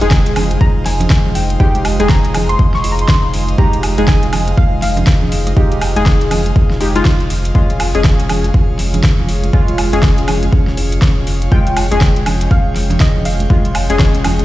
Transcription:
Already playing: analog synth pad G#3 F4 C5 D#5 F5, synth pluck G5
0.01 sub bass F1, synth keys G#3 D#4 G#4, closed hi-hat, high conga
0.11 kick, snare
0.26 closed hi-hat
0.36 sub bass F1, open hi-hat, low conga, high woodblock
0.51 closed hi-hat, high conga
0.61 synth pluck A#5, kick
0.85 sub bass F1, synth pluck G#5, snare, open hi-hat
1.00 closed hi-hat, low conga
1.10 kick, snare
1.25 low conga
1.35 sub bass F1, synth pluck G5, open hi-hat, high bongo
1.50 closed hi-hat, high conga
1.60 synth keys G#3 D#4 G4, synth pluck G5, kick
1.75 closed hi-hat, high conga
1.85 sub bass F1, open hi-hat, high woodblock
2.00 sub bass F1, synth keys G#3 D#4 G#4, closed hi-hat, high conga
2.09 synth pluck A#5, kick, snare
2.25 closed hi-hat
2.34 sub bass F1, open hi-hat, high bongo, low conga, high woodblock
2.49 synth pluck C6, closed hi-hat, high conga
2.59 kick
2.74 synth pluck C#6, snare
2.82 sub bass F1, synth pluck C6, open hi-hat, high bongo
2.92 synth pluck A#5
2.99 synth pluck C6, closed hi-hat
3.08 synth pluck C6, kick, snare
3.34 sub bass F1, open hi-hat
3.49 closed hi-hat
3.58 synth keys G#3 D#4 G4, synth pluck A#5, kick
3.73 closed hi-hat, high conga
3.83 sub bass F1, open hi-hat, high woodblock
3.98 sub bass F1, synth keys G#3 D#4 G#4, closed hi-hat, high conga
4.07 synth pluck G#5, kick, snare
4.23 closed hi-hat
4.33 sub bass F1, open hi-hat, low conga, high woodblock
4.47 closed hi-hat, high conga
4.57 synth pluck F5, kick
4.82 sub bass F1, synth pluck F5, snare, open hi-hat
4.97 closed hi-hat, low conga
5.07 kick, snare
5.22 low conga
5.32 sub bass F1, open hi-hat, high bongo
5.47 synth pluck D#5, closed hi-hat, high conga
5.57 synth keys G#3 D#4 G4, kick
5.72 closed hi-hat, high conga
5.81 sub bass F1, open hi-hat, high woodblock
5.96 sub bass F1, synth keys G#3 D#4 G#4, closed hi-hat, high conga
6.06 kick, snare
6.21 closed hi-hat
6.31 sub bass F1, open hi-hat, high bongo, low conga, high woodblock
6.46 closed hi-hat, high conga
6.56 kick
6.70 snare
6.81 sub bass F1, synth keys G#3 D#4 G4, open hi-hat, high bongo
6.96 synth keys G#3 D#4 F4, closed hi-hat
7.05 kick, snare
7.20 closed hi-hat
7.30 sub bass F1, open hi-hat
7.45 closed hi-hat
7.55 synth keys G#3 C#4 F4, analog synth pad C#4 C#5 F5, kick
7.70 closed hi-hat, high conga
7.80 sub bass F1, open hi-hat, high woodblock
7.95 sub bass F1, synth keys G#3 C#4 G#4, closed hi-hat, high conga
8.04 kick, snare
8.20 closed hi-hat
8.29 sub bass F1, open hi-hat, low conga, high woodblock
8.44 closed hi-hat, high conga
8.54 kick
8.79 sub bass F1, snare, open hi-hat
8.94 closed hi-hat, low conga
9.03 kick, snare
9.19 low conga
9.28 sub bass F1, open hi-hat, high bongo
9.44 closed hi-hat, high conga
9.53 synth keys G#3 C#4 F4, kick
9.68 closed hi-hat, high conga
9.78 sub bass F1, open hi-hat, high woodblock
9.93 sub bass F1, synth keys G#3 C#4 G#4, closed hi-hat, high conga
10.02 kick, snare
10.18 closed hi-hat
10.28 sub bass F1, open hi-hat, high bongo, low conga, high woodblock
10.43 closed hi-hat, high conga
10.53 kick
10.67 snare
10.77 sub bass F1, open hi-hat, high bongo
10.92 closed hi-hat
11.02 kick, snare
11.27 sub bass F1, open hi-hat
11.42 closed hi-hat
11.52 synth keys G#3 C#4 F4, analog synth pad G5, synth pluck G5, kick
11.67 closed hi-hat, high conga
11.77 sub bass F1, open hi-hat, high woodblock
11.91 sub bass F1, synth keys G#3 C#4 G#4, closed hi-hat, high conga
12.01 kick, snare
12.16 closed hi-hat
12.26 sub bass F1, open hi-hat, low conga, high woodblock
12.41 closed hi-hat, high conga
12.51 synth pluck F5, kick
12.75 sub bass F1, snare, open hi-hat
12.90 closed hi-hat, low conga
13.00 synth pluck D#5, kick, snare
13.16 low conga
13.25 sub bass F1, synth pluck F5, open hi-hat, high bongo
13.40 closed hi-hat, high conga
13.50 synth keys G#3 C#4 F4, kick
13.65 closed hi-hat, high conga
13.75 sub bass F1, open hi-hat, high woodblock
13.90 sub bass F1, synth keys G#3 C#4 G#4, closed hi-hat, high conga
13.99 kick, snare
14.15 closed hi-hat
14.24 sub bass F1, open hi-hat, high bongo, low conga, high woodblock
14.38 closed hi-hat, high conga

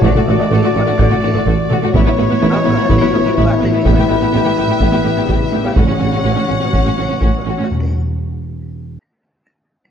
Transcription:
Already playing: french horn section A3 F#4
0.02 double bass section A1, tuba A1, cello section A2, viola section A3, violin section F#4 D5, trumpet D5, taiko
0.14 cello section A2, viola section A3, violin section F#4, taiko mid
0.27 double bass section A1, tuba A1, cello section A2, viola section A3, violin section F#4
0.39 cello section A2, viola section A3, violin section F#4
0.51 tuba A1, double bass section A1, cello section A2, viola section A3, violin section F#4
0.63 cello section A2, viola section A3, violin section F#4
0.75 tuba A1, double bass section A1, cello section A2, viola section A3, violin section F#4
0.86 cello section A2, viola section A3, violin section F#4
0.98 double bass section A1, tuba A1, cello section A2, viola section A3, violin section F#4, taiko
1.10 cello section A2, viola section A3, violin section F#4, taiko mid
1.22 tuba A1, double bass section A1, cello section A2, viola section A3, violin section F#4
1.33 cello section A2, viola section A3, violin section F#4, taiko mid
1.46 double bass section A1, tuba A1, cello section A2, viola section A3, violin section F#4, taiko
1.70 tuba A1, double bass section A1, cello section A2, viola section A3, violin section F#4, taiko mid
1.82 cello section A2, viola section A3, violin section F#4
1.94 double bass section A1, tuba A1, cello section A2, viola section B3, french horn section B3 E4, violin section E4 C#5, trumpet C#5, taiko
2.06 cello section A2, viola section B3, violin section E4
2.17 tuba A1, double bass section A1, cello section A2, viola section B3, violin section E4
2.29 cello section A2, viola section B3, violin section E4
2.41 tuba A1, double bass section A1, cello section A2, viola section B3, violin section E4
2.52 cello section A2, viola section B3, violin section E4
2.63 tuba A1, double bass section A1, cello section A2, viola section B3, violin section E4
2.76 cello section A2, viola section B3, violin section E4
2.89 tuba A1, double bass section A1, cello section A2, viola section B3, violin section E4, taiko
3.01 cello section A2, viola section B3, violin section E4
3.13 tuba A1, double bass section A1, cello section A2, viola section B3, violin section E4
3.25 cello section A2, viola section B3, violin section E4
3.37 tuba A1, double bass section A1, cello section A2, viola section B3, violin section E4, taiko
3.60 tuba A1, double bass section A1, cello section A2, viola section B3, violin section E4
3.73 cello section A2, viola section B3, violin section E4
3.84 tuba A1, double bass section A1, cello section A2, french horn section G3, viola section B3, violin section G4 E5, trumpet B4, taiko
3.96 cello section A2, viola section B3, violin section G4
4.08 tuba A1, double bass section A1, cello section A2, viola section B3, violin section G4
4.21 cello section A2, viola section B3, violin section G4
4.32 tuba A1, double bass section A1, cello section A2, viola section B3, violin section G4
4.44 cello section A2, viola section B3, violin section G4
4.56 tuba A1, double bass section A1, cello section A2, viola section B3, violin section G4
4.67 cello section A2, viola section B3, violin section G4
4.80 tuba A1, double bass section A1, cello section A2, viola section B3, violin section G4, taiko
4.92 cello section A2, viola section B3, violin section G4
5.03 tuba A1, double bass section A1, cello section A2, viola section B3, violin section G4
5.15 cello section A2, viola section B3, violin section G4
5.28 tuba A1, double bass section A1, cello section A2, viola section B3, violin section G4, taiko
5.52 tuba A1, double bass section A1, cello section A2, viola section B3, violin section G4
5.63 cello section A2, viola section B3, violin section G4
5.76 tuba A1, double bass section A1, cello section A2, timpani A2, viola section C#4, french horn section C#4, violin section F#4 F#5, trumpet C#5, taiko
5.87 cello section A2, viola section C#4, violin section F#4
6.00 tuba A1, double bass section A1, cello section A2, viola section C#4, violin section F#4
6.12 cello section A2, viola section C#4, violin section F#4
6.24 double bass section A1, tuba A1, cello section A2, viola section C#4, violin section F#4
6.36 cello section A2, viola section C#4, violin section F#4
6.48 tuba A1, double bass section A1, cello section A2, viola section C#4, violin section F#4
6.60 cello section A2, viola section C#4, violin section F#4
6.72 tuba A1, double bass section A1, cello section A2, french horn section F#3, viola section C#4, violin section F#4, taiko
6.85 cello section A2, viola section C#4, violin section F#4
6.97 tuba A1, double bass section A1, cello section A2, viola section C#4, violin section F#4
7.09 cello section A2, viola section C#4, violin section F#4
7.21 double bass section A1, tuba A1, cello section A2, viola section C#4, violin section F#4, taiko
7.45 double bass section A1, tuba A1, cello section A2, viola section C#4
7.49 violin section F#4
7.57 cello section A2, viola section C#4
7.62 violin section F#4
7.71 timpani E2

